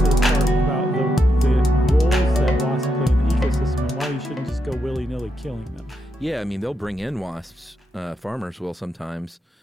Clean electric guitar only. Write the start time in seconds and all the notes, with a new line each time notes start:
0.47 F#4
0.94 G4
2.35 F#4
4.25 E4
4.48 D4
4.72 C#4
6.14 E4
8.03 F#4
8.50 G4